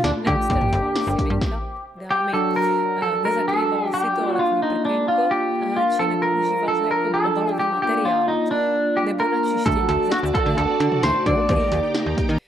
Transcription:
Already playing: A3 D4 F4
0.04 D2 D4, snare, closed hi-hat
0.27 D3 G4, kick, closed hi-hat
0.50 G1 A#3 D4 G4, kick, closed hi-hat
0.62 mid tom
0.73 G1, closed hi-hat
0.96 snare, closed hi-hat
1.07 G1
1.19 kick, closed hi-hat
1.30 G2
1.41 kick, snare
2.10 G4
2.33 F#3 D4 F#4 A4
2.56 A#4
3.02 A4
3.25 A#4
3.48 A4
3.94 G4
4.16 A#3 D4 F4
4.29 F#4
4.39 F4
4.62 D#4
4.85 D4
5.08 F4
5.31 G4
5.76 F4
5.99 F3 D4 F4 A4
6.22 A#4
6.68 A4
6.91 A#4
7.14 A4
7.60 G4
7.82 A#3 D4 F4 G4
8.05 F4
8.28 D#4
8.51 D4
8.97 G4
9.20 A#4
9.65 D2 A3 D4 F#4 A4 D5 A5 D6, kick, closed hi-hat
9.89 D2 F#4 A4, closed hi-hat
10.11 D4 F#4, snare, closed hi-hat
10.23 D2
10.34 F#4 A4, kick, closed hi-hat
10.46 D3
10.57 D2 F#4 A4, closed hi-hat
10.80 D3 D4, closed hi-hat, cowbell
10.92 mid tom
11.03 D2 D#4 C5, snare, closed hi-hat
11.26 D3 D4 D5, kick, closed hi-hat
11.37 D4
11.49 D#2 A#3 D#4 G4 A#5, kick, closed hi-hat
11.72 D#2 G4, closed hi-hat
11.95 D#4, snare, closed hi-hat
12.06 D#2
12.18 G4, kick, closed hi-hat
12.29 D#3

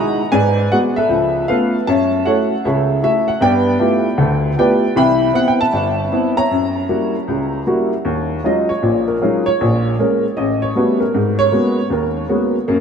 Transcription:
Already playing: G#3 D#4 E4 F#4 D#5 F#5 G#5 A#5
0.32 G#2 B4 D5 G#5
0.72 G#3 B3 F#4 F#5
0.96 A4 B4 E5
1.09 C#2 F3
1.48 A3 B3 C#4 F4 A4 B4 F5
1.87 F#2 C#5 E5 A5
2.25 A3 E4 F#4 A4 C#5 F#5
2.65 C#2 C#3 A4 C#5 E5
3.02 A3 E4 F#4 E5
3.28 F#5
3.40 G2 B3 B4 D5 G5
3.79 A3 B3 E4 F4 G4
4.18 D2 D3
4.57 A3 B3 E4 F4 G4 B4 D5 G5
4.96 C2 E3 E5 G5 B5
5.34 B3 C4 E4 F#5
5.48 G5
5.61 E5 A5
5.73 G1
6.12 B3 C4 E4
6.37 C#5 E5 A#5
6.51 F#2
6.89 G3 A#3 E4 F#4
7.28 C#2
7.67 G3 A#3 E4 F#4
8.05 D#2
8.44 F#3 G#3 C#4 D#4 F4 D#5
8.69 C#5
8.82 A#1 A#2
9.08 A#4
9.22 F#3 G#3 C#4 D#4 F4
9.46 C#5
9.61 A#1 A#2
9.99 G#3 A#3 C#4 A#4
10.37 A1 D#5
10.62 C#5
10.76 G3 A3 B3 C#4 F#4
11.00 A#4
11.14 G#2
11.39 C#5
11.52 G#3 A#3 B3 C#4 F#4
11.90 D#2 A#4
12.29 G#3 A#3 B3 C#4 F#4
12.68 F#2 A#3

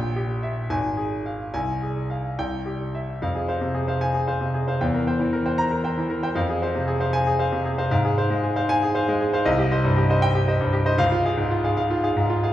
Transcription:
Already playing: A#1 G5
0.16 G4
0.43 E5
0.70 G#1 G#5
0.97 G#4
1.26 F5
1.54 C2 G#5
1.82 G#4
2.10 F5
2.39 C2 G5
2.66 G4
2.95 E5
3.22 F2 F5
3.35 G#4
3.48 C5 F5
3.61 C3
3.74 G#4
3.88 C5 F5
4.01 G#5
4.14 G#4
4.27 C5 F5
4.41 C3
4.54 G#4
4.68 C5 F5
4.81 E2 G5
4.94 A#4
5.07 C5 G5
5.19 E3
5.33 A#4
5.46 C5 G5
5.58 A#5
5.71 A#4
5.84 C5 G5
5.97 E3
6.10 A#4
6.23 C5 G5
6.35 F2 F5
6.49 G#4
6.62 C5 F5
6.75 C3
6.88 G#4
7.00 C5 F5
7.13 G#5
7.27 G#4
7.39 C5 F5
7.52 C3
7.66 G#4
7.78 C5 F5
7.91 G#2 F5
8.05 G#4
8.18 C5 F5
8.30 G#3
8.44 G#4
8.56 C5 F5
8.69 G#5
8.82 G#4
8.95 C5 F5
9.08 G#3
9.21 G#4
9.33 C5 F5
9.46 C2 D#5
9.58 G4
9.72 C5 D#5
9.84 G2
9.97 G4
10.10 C5 D#5
10.22 G5
10.35 G4
10.48 C5 D#5
10.61 G2
10.73 G4
10.86 C5 D#5
10.98 C#2 F5
11.12 F4
11.25 G#4 F5
11.37 G#2
11.51 F4
11.64 G#4 F5
11.77 F5
11.91 F4
12.04 G#4 F5
12.17 G#2
12.30 F4
12.43 G#4 F5

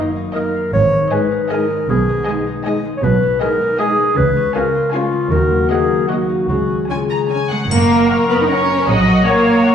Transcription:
Already playing: F#2 F#3 A#3 D#4 A#4 D#5
0.16 D#4
0.34 A#3 D#4 A#4 D#5
0.54 A#3
0.73 G#1 G#2 C#5
0.92 D#3
1.11 G#3 D#4 B4 D#5 G#5
1.31 D#4
1.50 G#3 D#4 A#4 D#5 G#5
1.70 G#3
1.89 B1 B2 G#4
2.09 B3
2.27 G#3 D#4 D#5 G#5
2.47 D#4
2.66 G#3 D#4 D#5 G#5
2.85 G#3
2.97 C#5
3.03 B1 B2 B4
3.23 B3
3.41 G#3 D#4 A#4 D#5 G#5
3.61 D#4
3.79 G#3 D#4 G#4 D#5 G#5
3.99 G#3
4.17 C#2 C#3 B4
4.36 C#4
4.55 G#3 C#4 F4 A#4 F5 G#5
4.75 F4
4.93 G#3 C#4 F4 C#5 F5 G#5
5.12 G#3
5.32 D#2 D#3 A#3 F#4 A#4
5.50 F#3
5.69 A#3 D#4 G#4 D#5 F#5
5.90 A#4
6.08 A#3 F#4 D#5 F#5
6.29 D#4
6.49 C#2 C#3 G#3 F#4 G#4
6.70 C#4
6.89 G#3 C#4 F4 G#4 G#5
7.10 G#4 A#5
7.30 C#4 C#5 G#5
7.50 G#3 G#4 F#5
7.70 F#1 F#2 A#3 A#4, triangle
7.90 F#4
8.10 C#5 F#5
8.29 B3 B4 D#5
8.42 D#4
8.48 C#4 C#5 F#5
8.68 F#4
8.87 A#1 A#2 F#3 F#4 D#5
9.07 F#4
9.26 A#3 A#4 C#5 F#5
9.46 D#5
9.65 C#5 F#5

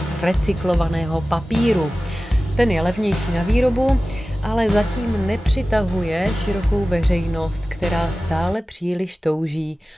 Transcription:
Already playing: D2
0.34 D2, kick
0.56 snare
0.73 D2, kick, open hi-hat
1.13 D2
1.52 D2, snare, open hi-hat
1.92 F#1
2.31 G1, kick, open hi-hat
2.73 snare
3.10 G1, snare, open hi-hat
3.50 G1, kick
3.89 G1, kick, open hi-hat
4.28 G1
4.67 G1, snare, open hi-hat
5.06 F1
5.46 G1, kick, open hi-hat
5.87 snare
6.24 G1, snare, open hi-hat
6.64 G1, kick
7.03 G1, kick, open hi-hat
7.42 G1
7.81 G1, snare, open hi-hat
8.21 F1

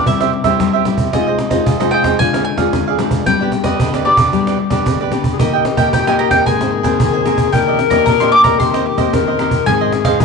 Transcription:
0.06 C3 G3 C4 E4 G4 C5 E5, cajon bass, cajon slap
0.20 G4 C5 E5, cajon slap
0.32 muted cavaquinho stroke, cajon slap
0.44 G3 C4 E4 G4 C5 E5, cajon bass, cajon slap
0.60 G3, cajon bass, cajon slap
0.73 G4 C5 E5
0.85 G3 C4 E4 G4 C5 E5, cajon slap
0.98 cajon bass
1.13 C3 G#3 D#4 F4 G#4 C5 D#5, cajon bass, cajon slap
1.27 G#4 C5 D#5, cajon slap
1.39 muted cavaquinho stroke, cajon slap
1.50 G#3 D#4 F4 G#4 C5 D#5, cajon bass, cajon slap
1.66 C3 F4 G#4 C5 D#5, cajon bass
1.80 G#3 D#4 F4 G#4 C5 D#5, cajon slap
1.91 F4 G#4 C5 D#5 G5, cajon slap
2.04 G#4 C5 D#5, cajon bass, cajon slap
2.19 D3 G#3 D4 F4 G#4 D5 F5 G#5, cajon bass
2.33 G#4 D5 F5, cajon slap
2.44 G#5, muted cavaquinho stroke, cajon slap
2.58 G#3 D4 F4 G#4 D5 F5, cajon bass, cajon slap
2.73 D3, cajon bass, cajon slap
2.87 G#4 D5 F5, cajon slap
2.99 G#3 D4 F4 G#4 D5 F5, cajon slap
3.11 cajon bass
3.26 G3 B3 D4 G4 B4 D5 G5, cajon bass, cajon slap
3.41 B3 D4 G4 B4 D5
3.52 muted cavaquinho stroke, cajon slap
3.64 B3 G4 B4 D5 D#5, cajon bass, cajon slap
3.80 D3 D4 G4 B4 D5, cajon bass
3.94 G4 B4 D5, cajon slap
4.05 B3 D4 G4 B4 D5, cajon slap
4.17 G4 B4 D5, cajon bass, cajon slap
4.33 G3 B3 D4 G4 B4 D5, cajon bass, cajon slap
4.47 G4 B4 D5, cajon slap
4.58 muted cavaquinho stroke, cajon slap
4.70 B3 D4 G4 B4 D5, cajon bass, cajon slap
4.86 D3, cajon bass, cajon slap
5.01 G4 B4 D5
5.11 B3 D4 G4 B4 D5, cajon slap
5.24 cajon bass
5.32 G#4
5.39 D#3 A#3 D#4 G4 A#4 D#5 G5, cajon bass, cajon slap
5.53 A#4 D#5 G5, cajon slap
5.65 muted cavaquinho stroke, cajon slap
5.77 A#3 D#4 G4 A#4 D#5 G5, cajon bass, cajon slap
5.93 A#2 G4 A#4 D#5 G5, cajon bass
6.07 A#3 D#4 G4 A#4 D#5 G5 G#5, cajon slap
6.19 G4 A#4 D#5 G5 A#5, cajon slap
6.31 A#4 D#5 G5, cajon bass, cajon slap
6.46 G#2 D#3 A#3 C4 G#4 A#4 C5 G#5, cajon bass
6.61 C5 G#5, cajon slap
6.72 muted cavaquinho stroke, cajon slap
6.83 D#3 A#3 C4 C5 G#5, cajon bass, cajon slap
7.00 D#3, cajon bass, cajon slap
7.13 C5 G#5, cajon slap
7.25 D#3 A#3 C4 A#4 C5 G#5, cajon slap
7.38 cajon bass
7.52 D#3 A#3 D4 G4 A#4 D5 D#5 G5, cajon bass, cajon slap
7.67 G4 D5 D#5
7.79 muted cavaquinho stroke, cajon slap
7.90 A#3 D4 G4 D5 D#5 A#5, cajon bass, cajon slap
8.06 A#2 D4 G4 D5 D#5 A#5, cajon bass
8.20 A#3 D4 G4 D5 D#5 C6, cajon slap
8.32 D4 G4 D5 D#5 D6, cajon slap
8.44 G4 D5 D#5 A#5, cajon bass, cajon slap
8.60 D#3 A#3 C4 D#4 G4 A#4 C5 D#5 C6, cajon bass
8.74 A#4 C5 D#5, cajon slap
8.85 muted cavaquinho stroke, cajon slap
8.97 A#3 C4 G4 A#4 C5 D#5, cajon bass, cajon slap
9.13 D#3 A#4, cajon bass, cajon slap
9.28 A#4 C5 D#5
9.38 A#3 C4 D#4 G4 A#4 C5 D#5, cajon slap
9.51 cajon bass
9.66 G#2 D#3 G#3 C4 D#4 G#4 C5 D#5 G#5, cajon bass, cajon slap
9.81 G#4 C5 D#5, cajon slap
9.92 muted cavaquinho stroke, cajon slap
10.05 G#4 C5 D#5 F5, cajon bass, cajon slap
10.20 D#3 G#3 C4 D#4 G#4, cajon bass

